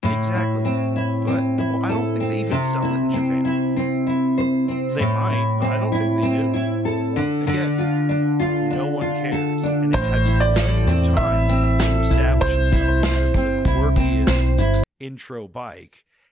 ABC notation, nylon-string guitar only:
X:1
M:4/4
L:1/8
Q:1/4=97
K:Am
V:1 name="Nylon-string guitar"
A,, E C E C E A C | C, E C E C E c C | A,, E C E C E A D, | D, F D F D F A D |
A,, E A C E C A E | z E c C E C c E |]